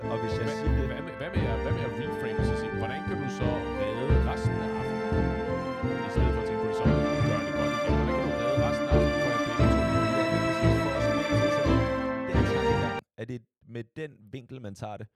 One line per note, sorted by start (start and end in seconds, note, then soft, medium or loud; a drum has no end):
0.00 0.12 A1 medium
0.00 0.99 A3 medium
0.00 1.32 A3 medium
0.00 1.02 A4 loud
0.00 1.32 A4 medium
0.00 1.36 C5 medium
0.00 1.35 E5 medium
0.00 0.99 A5 medium
0.00 1.00 A5 medium
0.31 0.40 A1 medium
0.31 0.46 A1 medium
0.31 0.40 E3 medium
0.31 0.40 A3 medium
0.31 taiko low-mid soft
0.66 0.80 A1 medium
0.66 0.75 A1 medium
0.66 0.98 C4 medium
0.66 0.99 E4 medium
0.66 taiko medium
1.34 1.48 G1 medium
1.34 1.43 G1 medium
1.34 2.00 A#3 medium
1.34 4.10 D4 medium
1.34 1.68 D4 medium
1.34 4.11 G4 medium
1.34 1.68 G4 medium
1.34 2.01 A#4 loud
1.34 4.11 D5 medium
1.34 4.11 G5 medium
1.34 2.00 A#5 medium
1.34 2.01 A#5 medium
1.34 taiko medium
1.69 1.83 G1 medium
1.69 1.78 G1 medium
1.69 1.78 A#3 medium
1.69 1.78 D4 soft
1.69 taiko low-mid medium
2.04 2.18 G1 medium
2.04 2.12 G1 medium
2.04 2.12 G3 medium
2.04 2.73 A3 medium
2.04 2.12 D4 medium
2.04 2.73 A4 loud
2.04 2.73 A5 medium
2.04 2.72 A5 medium
2.38 2.52 G1 medium
2.38 2.47 G1 medium
2.38 2.71 D4 medium
2.38 2.70 G4 medium
2.38 taiko medium
2.72 2.81 G1 medium
2.72 2.87 G1 medium
2.72 3.40 G3 medium
2.72 2.82 A#3 medium
2.72 2.81 D4 medium
2.72 3.40 G4 loud
2.72 3.41 G5 medium
3.07 3.21 G1 medium
3.07 3.15 G1 medium
3.07 3.16 G3 medium
3.07 3.16 A#3 medium
3.07 taiko low-mid medium
3.41 3.55 G1 medium
3.41 3.50 G1 medium
3.41 3.76 A#3 medium
3.41 3.74 D4 medium
3.41 3.74 G4 medium
3.41 3.76 A#4 loud
3.41 3.77 A#5 medium
3.41 taiko medium
3.75 3.94 C4 medium
3.75 3.93 C5 loud
3.75 3.93 C6 medium
3.75 3.94 C6 medium
3.93 4.11 A#3 medium
3.93 4.11 A#4 loud
3.93 4.10 A#5 medium
3.93 4.11 A#5 medium
4.09 4.24 F1 medium
4.09 4.19 F1 medium
4.09 4.42 A3 loud
4.09 5.46 A3 loud
4.09 9.60 C4 medium
4.09 9.60 F4 medium
4.09 4.42 A4 medium
4.09 5.48 A4 loud
4.09 6.85 C5 medium
4.09 9.60 F5 medium
4.09 5.48 A5 medium
4.09 5.48 A5 loud
4.09 taiko loud
4.44 4.58 F1 medium
4.44 4.53 F1 medium
4.44 4.52 F3 medium
4.44 4.53 F4 medium
4.44 taiko low-mid medium
4.79 4.93 F1 medium
4.79 4.88 F1 medium
4.79 4.87 C3 medium
4.79 4.87 C4 medium
5.13 5.27 F1 loud
5.13 5.22 F1 medium
5.13 5.45 A3 medium
5.13 5.45 A4 medium
5.13 taiko loud
5.47 5.56 F1 medium
5.47 5.62 F1 medium
5.47 5.56 F3 medium
5.47 5.83 C4 medium
5.47 5.56 F4 medium
5.47 5.82 C5 loud
5.47 5.82 C6 medium
5.47 5.83 C6 loud
5.82 5.96 F1 medium
5.82 5.90 F1 medium
5.82 5.90 C3 medium
5.82 6.18 A#3 medium
5.82 5.90 C4 medium
5.82 6.17 A#4 loud
5.82 6.16 A#5 medium
5.82 6.17 A#5 medium
5.82 taiko low-mid medium
6.16 6.24 F1 medium
6.16 6.30 F1 loud
6.16 6.86 A3 medium
6.16 6.49 A3 loud
6.16 6.86 A4 loud
6.16 6.49 A4 loud
6.16 6.85 A5 medium
6.16 taiko medium
6.85 6.99 D2 loud
6.85 6.94 D2 loud
6.85 7.18 A3 loud
6.85 7.54 D4 loud
6.85 7.18 F4 loud
6.85 9.60 D5 loud
6.85 7.52 D5 loud
6.85 7.53 D6 loud
6.85 taiko loud
7.20 7.34 D2 medium
7.20 7.29 D2 medium
7.20 7.28 F3 medium
7.20 7.28 D4 medium
7.20 taiko low-mid medium
7.53 7.69 D2 medium
7.53 7.63 D2 medium
7.53 7.64 D3 medium
7.53 7.63 A3 medium
7.53 7.89 D4 loud
7.53 7.87 D5 loud
7.53 7.88 D6 loud
7.88 8.02 D2 loud
7.88 7.98 D2 loud
7.88 8.06 A3 loud
7.88 8.21 A3 loud
7.88 8.21 F4 loud
7.88 8.06 A4 loud
7.88 8.06 A5 loud
7.88 taiko loud
8.06 8.23 C4 loud
8.06 8.24 C5 loud
8.06 8.23 C6 loud
8.23 8.37 D2 medium
8.23 8.33 D2 medium
8.23 8.32 F3 medium
8.23 8.32 D4 medium
8.23 8.91 D4 loud
8.23 8.91 D5 loud
8.23 8.90 D6 loud
8.23 8.91 D6 loud
8.57 8.71 D2 medium
8.57 8.67 D2 medium
8.57 8.66 D3 medium
8.57 8.66 A3 medium
8.57 taiko low-mid medium
8.91 8.99 D2 loud
8.91 9.05 D2 loud
8.91 9.24 A3 loud
8.91 9.60 D4 loud
8.91 9.24 F4 loud
8.91 9.59 D5 loud
8.91 9.59 D6 loud
8.91 9.60 D6 loud
8.91 taiko medium
9.59 9.74 A1 loud
9.59 9.70 A1 loud
9.59 10.60 A2 loud
9.59 12.32 A3 loud
9.59 9.93 C4 loud
9.59 10.98 E4 loud
9.59 9.93 E4 loud
9.59 12.32 A4 loud
9.59 12.36 C5 loud
9.59 10.97 E5 loud
9.59 12.36 E5 loud
9.59 10.98 E6 loud
9.59 10.95 E6 loud
9.59 taiko loud
9.94 10.09 A1 medium
9.94 10.04 A1 medium
9.94 10.04 A3 medium
9.94 10.04 C4 medium
9.94 taiko low-mid medium
10.29 10.43 A1 medium
10.29 10.38 A1 medium
10.29 10.37 E3 medium
10.29 10.37 A3 medium
10.63 10.78 A1 loud
10.63 10.72 A1 loud
10.63 10.95 C4 loud
10.63 10.96 E4 loud
10.63 taiko loud
10.96 11.12 A1 medium
10.96 11.06 A1 medium
10.96 11.05 A3 medium
10.96 11.06 C4 medium
10.96 11.67 D4 loud
10.96 11.66 D5 loud
10.96 11.65 D6 loud
10.96 11.67 D6 loud
11.32 11.46 A1 medium
11.32 11.40 A1 medium
11.32 11.40 E3 medium
11.32 11.40 A3 loud
11.32 taiko low-mid medium
11.65 11.80 A1 loud
11.65 11.75 A1 loud
11.65 11.99 C4 loud
11.65 12.01 C4 loud
11.65 11.99 E4 loud
11.65 12.01 C5 loud
11.65 12.01 C6 loud
11.65 12.02 C6 loud
11.65 taiko medium
12.34 12.49 G1 loud
12.34 12.44 G1 loud
12.34 12.99 G3 loud
12.34 12.68 G3 loud
12.34 12.99 A#3 loud
12.34 12.99 G4 loud
12.34 12.67 G4 loud
12.34 12.99 A#4 loud
12.34 12.99 D5 loud
12.34 12.99 G5 loud
12.34 12.99 A#5 loud
12.34 taiko loud
12.70 12.84 G1 medium
12.70 12.78 G1 medium
12.70 12.78 D3 medium
12.70 12.78 D4 medium
12.70 taiko low-mid medium